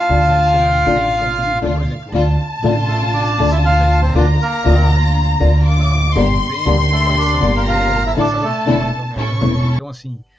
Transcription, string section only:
0.10 0.82 A3 medium
0.10 0.83 D4 medium
0.10 0.83 F4 medium
0.87 1.59 A3 medium
0.87 1.59 D4 medium
0.87 1.59 F4 medium
1.63 1.84 A3 medium
1.63 1.84 D4 medium
1.63 1.84 F4 medium
2.14 2.35 A3 medium
2.14 2.35 D4 medium
2.14 2.35 F4 medium
2.64 3.36 A3 medium
2.64 3.36 D4 medium
2.64 3.36 F4 loud
3.39 4.11 A3 medium
3.39 4.11 D4 medium
3.39 4.11 F4 medium
4.15 4.36 A#3 medium
4.15 4.36 D4 medium
4.15 4.36 F4 medium
4.65 5.37 A#3 medium
4.65 5.37 D4 medium
4.65 5.37 F4 loud
5.42 6.13 A#3 medium
5.42 6.13 D4 medium
5.42 6.13 F4 medium
6.16 6.37 A#3 medium
6.16 6.37 D4 medium
6.16 6.38 G4 medium
6.67 7.38 A#3 medium
6.67 7.38 D4 medium
6.67 7.38 G4 loud
7.41 8.13 A#3 medium
7.41 8.13 D4 medium
7.41 8.14 G4 medium
8.17 8.38 D4 medium
8.17 8.38 E4 medium
8.17 8.38 A4 medium
8.68 8.89 D4 medium
8.68 8.89 E4 medium
8.68 8.89 A4 medium
9.17 9.39 C#4 medium
9.17 9.39 E4 medium
9.17 9.39 A4 medium
9.43 9.79 C#4 medium
9.43 9.79 E4 medium
9.43 9.79 A4 medium

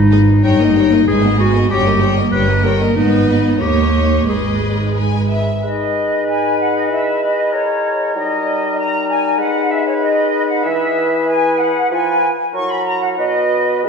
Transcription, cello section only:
0.00 0.36 G#2 medium
0.44 1.00 G2 medium
1.08 1.63 G#2 medium
1.71 2.25 G2 medium
2.33 2.88 G2 medium
2.96 3.56 G#2 medium
3.60 4.28 D#2 medium
4.28 5.40 G#2 soft

